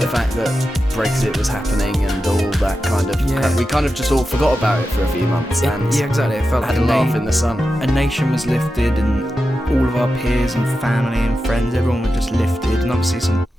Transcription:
Already playing: C3 C4 D#4 F#4 A#4
0.01 D#5, closed hi-hat, shaker
0.16 C2 C4 D#4 F4, kick, snare, clap, closed hi-hat, shaker
0.31 closed hi-hat, shaker
0.46 C3 C4 D#4 C5 F5, open hi-hat, shaker
0.61 closed hi-hat, shaker
0.75 F#1 C4 D#4 A#4, kick, closed hi-hat, shaker
0.90 closed hi-hat, shaker
1.05 C3 C4 D#4 A#4 F5, open hi-hat, shaker
1.20 closed hi-hat, shaker
1.35 C3 C4 D#4 A#4 D#5, kick, snare, clap, closed hi-hat, shaker
1.50 closed hi-hat, shaker
1.64 E1 C4 D#4 A#4, open hi-hat, shaker
1.79 closed hi-hat, shaker
1.94 F1 A3 C4 F4 A4, kick, closed hi-hat, shaker
2.09 F5, clap, closed hi-hat, shaker
2.24 F2 C4 F4 A4, open hi-hat, shaker
2.39 D#5, closed hi-hat, shaker
2.54 F1 C4 F4 A4, kick, snare, clap, closed hi-hat, shaker
2.69 closed hi-hat, shaker
2.83 F2 C4 F4 A4 F5, open hi-hat, shaker
2.98 closed hi-hat, shaker
3.13 C2 C4 F4 A4 F5, kick, closed hi-hat, shaker
3.28 closed hi-hat, shaker
3.43 F2 C4 F4 C5, open hi-hat, shaker
3.57 D#5, closed hi-hat, shaker
3.72 F2 C4 F4 C5 F5, kick, snare, clap, closed hi-hat, shaker
3.87 closed hi-hat, shaker
4.02 A1 C4 F4 A4 C5, open hi-hat, shaker
4.17 closed hi-hat, shaker
4.31 A#1 G#3 A#3 C#4 G#4 A#4, downlifter
4.61 A#2 C#4 G#4 C#5
4.91 A#1 C#4 G#4 C5
5.21 A#2 C#4 G#4 C5
5.50 F2 C#4 G#4 A#4
5.80 A#2 C#4 G#4 A#4
6.10 A#2 C#4 G#4 A#4
6.39 D2 C#4 G#4 A#4
6.69 D#2 F#3 D#4 F#4 A#4
6.99 D#3 D#4 F#4 A#4
7.29 D#2 D#4 F#4 A#4
7.58 D#3 D#4 F#4 C5
7.88 A#1 D#4 F#4 G#4
8.17 D#3 D#4 F#4 A#4
8.48 D#3 D#4 F#4 C#5
8.77 C2 C3 C4 D#4 F#4 A#4
9.37 C3 C4 D#4 G#4
9.66 C2 C4 D#4 A#4
9.96 C3 C4 D#4 C5
10.26 F#1 C4 D#4 A#4
10.55 C3 C4 D#4 A#4
10.85 C3 C4 D#4 A#4
11.15 E1 C4 D#4 A#4
11.44 F1 A3 C4 F4 A4
11.74 F2 C4 F4 A4
12.03 F1 C4 F4 A4
12.33 F2 C4 F4 A4
12.63 C2 C4 F4 C5
12.93 F2 C4 F4 A4
13.23 F2 C4 F4 A4

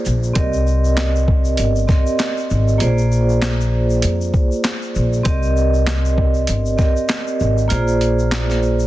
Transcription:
Already playing: A#3 F4 G#4 C5 D5
0.05 A#1, shaker
0.23 shaker
0.33 C2 C4 G4 A#4 D5, kick, closed hi-hat, shaker
0.38 D#5
0.53 shaker
0.67 shaker
0.84 shaker
0.97 snare, clap, closed hi-hat, shaker
1.16 shaker
1.28 kick
1.45 shaker
1.57 G1, closed hi-hat, shaker
1.76 shaker
1.87 C4 G4 A#4 D5 D#5, kick, snare, shaker
2.07 shaker
2.19 snare, clap, closed hi-hat, shaker
2.37 shaker
2.50 G#1, shaker
2.68 shaker
2.78 A#1 A#3 F4 G#4 C5, closed hi-hat, shaker
2.82 D5
2.98 shaker
3.12 shaker
3.29 shaker
3.42 snare, clap, closed hi-hat, shaker
3.61 shaker
3.90 shaker
4.02 F2, closed hi-hat, shaker
4.21 shaker
4.34 kick, shaker
4.52 shaker
4.64 snare, clap, closed hi-hat, shaker
4.82 shaker
4.95 A#1, shaker
5.13 shaker
5.23 C2 C4 G4 A#4 D5, kick, closed hi-hat, shaker
5.28 D#5
5.43 shaker
5.57 shaker
5.74 shaker
5.87 snare, clap, closed hi-hat, shaker
6.05 shaker
6.18 kick
6.34 shaker
6.47 G1, closed hi-hat, shaker
6.66 shaker
6.77 C4 G4 A#4 D5 D#5, kick, snare, shaker
6.96 shaker
7.09 snare, clap, closed hi-hat, shaker
7.27 shaker
7.40 G#1, shaker
7.58 shaker
7.68 A#1 A#3 F4 G#4 C5, closed hi-hat, shaker
7.73 D5
7.88 shaker
8.01 closed hi-hat, shaker
8.19 shaker
8.31 snare, clap, closed hi-hat, shaker
8.50 snare, shaker
8.63 shaker
8.80 shaker

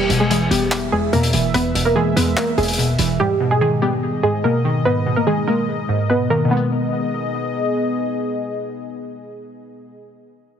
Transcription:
Already playing: E2 G3 G4 E5
0.10 E1 B2, closed hi-hat
0.20 G#3 G#4
0.30 E3 G#3 G#4, closed hi-hat
0.51 E1 G3 B3 G4, closed hi-hat
0.71 clap, closed hi-hat
0.92 E2 G#3 G#4
1.13 E2 B2 A#3 A#4, closed hi-hat
1.23 closed hi-hat
1.33 E1 E3, closed hi-hat
1.54 E1 E2 B3 B4, closed hi-hat
1.75 E1 B2, closed hi-hat
1.85 A#3 A#4
1.96 E3 G#3 G#4
2.16 E2 G#3 B3 B4, closed hi-hat
2.37 A#3 A#4, clap, closed hi-hat
2.58 E1 E2 G#3 G#4, closed hi-hat
2.63 closed hi-hat
2.68 closed hi-hat
2.73 closed hi-hat
2.78 B2, closed hi-hat
2.89 G#1
2.99 E1 E3, closed hi-hat
3.20 G#2 G3 G4 D#5
3.40 B2
3.51 G#3 G#4
3.61 D#3 G#3 G#4
3.82 G3 B3 G4
4.23 G#2 G#3 G#4
4.44 B2 A#3 A#4
4.65 D#3
4.85 G#2 B3 B4
5.06 B2
5.16 A#3 A#4
5.27 D#3 G#3 G#4
5.47 G#3 A#3 A#4
5.89 G#2
6.10 B2 B3 B4
6.30 D#3 A#3 A#4
6.45 B2 D#3
6.51 G#3 B3 G#4 D#5
6.57 B3

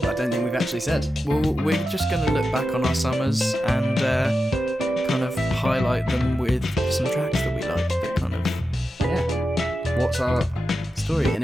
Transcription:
0.02 E4 F4 B4 D5, kick, closed hi-hat
0.18 muted clean electric guitar stroke, closed hi-hat
0.31 D3 A3 C4 E4 F4 C5, closed hi-hat
0.46 muted clean electric guitar stroke
0.60 snare, closed hi-hat
0.74 muted clean electric guitar stroke
0.87 D2 D3 A3 C4 F4, closed hi-hat
1.02 muted clean electric guitar stroke, closed hi-hat
1.16 muted clean electric guitar stroke, closed hi-hat
1.30 D2 D3 A3 C4 F4
1.44 muted clean electric guitar stroke, kick, closed hi-hat
1.57 G2 A3 C4 F4
1.71 D3 A3 C4 F4 D5, snare, closed hi-hat
1.86 E5, closed hi-hat
1.99 F2 F5, muted clean electric guitar stroke, open hi-hat
2.15 B1
2.27 A1 A2 G3 C4 E4 G4 A4 B4, kick, closed hi-hat
2.41 muted clean electric guitar stroke, snare, closed hi-hat
2.55 A2 G3 C4 E4 G4 B4 C5, closed hi-hat
2.69 muted clean electric guitar stroke
2.84 E2 E5, snare, closed hi-hat
2.97 muted clean electric guitar stroke
3.10 A2 G3 C4 E4 D5, closed hi-hat
3.26 A2
3.40 C5, muted clean electric guitar stroke, closed hi-hat
3.53 A2 G3 C4 E4, closed hi-hat
3.67 A2 D5, muted clean electric guitar stroke, kick, closed hi-hat
3.82 G3 C4 E4
3.95 A2 G3 C4 E4, snare, closed hi-hat
4.10 G1, muted clean electric guitar stroke
4.24 A2 D5, muted clean electric guitar stroke, open hi-hat
4.52 C4 G4 B4 C5, kick, closed hi-hat
4.66 muted clean electric guitar stroke, closed hi-hat
4.79 A2 G3 C4 E4 G4 B4 D5, closed hi-hat
4.94 muted clean electric guitar stroke, snare
5.09 snare, closed hi-hat
5.23 muted clean electric guitar stroke
5.36 A1 A2 G3 C4 E4 E5, open hi-hat
5.50 muted clean electric guitar stroke, kick, snare, closed hi-hat
5.63 E5, muted clean electric guitar stroke, high tom
5.78 A1 A2 G3 C4 E4, high tom
5.92 muted clean electric guitar stroke
6.06 D2 G3 C4 E4, snare
6.20 A2 G3 C4 E4, mid tom
6.35 muted clean electric guitar stroke
6.49 C2, muted clean electric guitar stroke, kick
6.63 G1, snare
6.77 F1 F3 A3 C4 E4 G4 A4 C5, kick, closed hi-hat, splash
6.91 muted clean electric guitar stroke, closed hi-hat
7.03 F3 A3 C4 E4 G4 A4 D5, closed hi-hat
7.19 muted clean electric guitar stroke
7.33 C2 E5, snare, closed hi-hat
7.48 muted clean electric guitar stroke
7.60 F3 A3 C4 E4 D5, closed hi-hat
7.75 F2, muted clean electric guitar stroke, snare
7.88 C5, muted clean electric guitar stroke, closed hi-hat
8.03 F3 A3 C4 E4, closed hi-hat
8.17 F2, muted clean electric guitar stroke, kick, closed hi-hat
8.31 A3 C4 E4
8.45 F3 A3 C4 E4, snare, closed hi-hat
8.59 E1, muted clean electric guitar stroke
8.73 B1, muted clean electric guitar stroke, open hi-hat
9.00 E1 E3 G#3 D4 F4 G#4, kick, closed hi-hat
9.04 B4
9.16 snare, closed hi-hat
9.28 E3 G#3 D4 F4 G#4, closed hi-hat
9.32 D5
9.43 muted clean electric guitar stroke
9.57 E5, snare, closed hi-hat
9.72 muted clean electric guitar stroke
9.84 E1 E3 G#3 D4 F4 D5, closed hi-hat
10.00 muted clean electric guitar stroke, closed hi-hat
10.13 B4, muted clean electric guitar stroke, closed hi-hat
10.27 E1 E3 G#3 D4 F4
10.41 kick, closed hi-hat
10.55 G#1 G#3 D4 F4
10.69 E3 G#3 D4 F4, snare, closed hi-hat
10.84 muted clean electric guitar stroke, closed hi-hat
10.97 G#1, muted clean electric guitar stroke, open hi-hat
11.11 D2
11.24 A1 A2 G3 C4 E4 G4 A4 B4, kick, closed hi-hat

